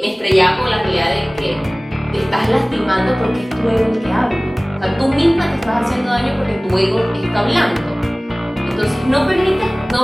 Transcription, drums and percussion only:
0.31 cajon bass loud
0.58 cajon slap soft
0.84 cajon slap soft
1.11 cajon slap soft
1.38 cajon slap medium
1.64 cajon bass medium
1.91 cajon slap soft
2.18 cajon slap soft
2.44 cajon bass medium
2.71 cajon slap soft
2.98 cajon slap soft
3.24 cajon slap soft
3.51 cajon slap medium
3.77 cajon bass medium
4.04 cajon slap soft
4.30 cajon slap soft
4.57 cajon bass medium
4.83 cajon slap soft
5.09 cajon slap soft
5.36 cajon slap soft
5.63 cajon slap loud
5.90 cajon bass medium
6.16 cajon slap soft
6.31 cajon slap soft
6.43 cajon slap soft
6.70 cajon bass medium
6.96 cajon slap soft
7.22 cajon slap soft
7.50 cajon slap soft
7.76 cajon slap loud
8.03 cajon bass medium
8.30 cajon slap soft
8.57 cajon slap soft
8.71 cajon slap medium
8.83 cajon bass medium
9.90 cajon slap medium

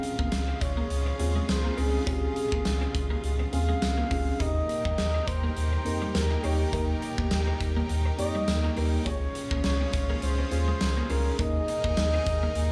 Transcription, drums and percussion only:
0.03 closed hi-hat medium
0.19 kick loud
0.32 snare loud
0.32 closed hi-hat medium
0.32 tambourine medium
0.61 kick loud
0.61 closed hi-hat medium
0.90 closed hi-hat medium
1.19 closed hi-hat medium
1.49 snare loud
1.49 closed hi-hat medium
1.49 tambourine medium
1.78 open hi-hat medium
2.07 kick loud
2.07 closed hi-hat medium
2.36 closed hi-hat medium
2.52 kick loud
2.65 snare loud
2.65 closed hi-hat medium
2.65 tambourine medium
2.95 kick loud
2.95 closed hi-hat medium
3.24 closed hi-hat medium
3.53 closed hi-hat medium
3.82 snare loud
3.82 closed hi-hat medium
3.82 tambourine medium
4.11 kick medium
4.11 open hi-hat medium
4.40 kick loud
4.40 closed hi-hat medium
4.69 closed hi-hat medium
4.85 kick loud
4.98 snare loud
4.98 closed hi-hat medium
4.98 tambourine medium
5.27 kick loud
5.27 closed hi-hat medium
5.57 closed hi-hat medium
5.86 closed hi-hat medium
6.15 snare loud
6.15 closed hi-hat medium
6.15 tambourine medium
6.44 open hi-hat medium
6.73 kick loud
6.73 closed hi-hat medium
7.02 closed hi-hat medium
7.18 kick loud
7.31 snare loud
7.31 closed hi-hat medium
7.31 tambourine medium
7.60 kick medium
7.60 closed hi-hat medium
7.89 closed hi-hat medium
8.19 closed hi-hat medium
8.48 snare loud
8.48 closed hi-hat medium
8.48 tambourine medium
8.77 open hi-hat medium
9.06 kick loud
9.06 closed hi-hat medium
9.35 closed hi-hat medium
9.51 kick loud
9.64 snare loud
9.64 closed hi-hat medium
9.64 tambourine medium
9.93 kick medium
9.93 closed hi-hat medium
10.22 closed hi-hat medium
10.51 closed hi-hat medium
10.81 snare loud
10.81 closed hi-hat medium
10.81 tambourine medium
11.10 open hi-hat medium
11.39 kick loud
11.39 closed hi-hat medium
11.68 closed hi-hat medium
11.84 kick loud
11.97 snare loud
11.97 closed hi-hat medium
11.97 tambourine medium
12.26 kick loud
12.26 closed hi-hat medium
12.55 closed hi-hat medium

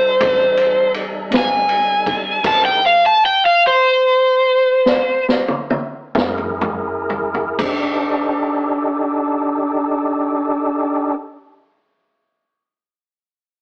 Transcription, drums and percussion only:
0.21 kick loud
0.21 ride medium
0.57 ride medium
0.94 ride medium
1.32 snare loud
1.32 ride medium
1.69 ride medium
2.06 kick medium
2.06 ride medium
2.44 kick loud
2.44 crash medium
2.44 ride medium
4.86 snare medium
5.29 snare medium
5.48 high tom medium
5.70 high tom medium
6.15 kick medium
6.15 snare medium
6.15 mid tom medium
6.38 mid tom medium
6.61 mid tom loud
7.10 floor tom medium
7.34 floor tom medium
7.59 kick medium
7.59 crash medium

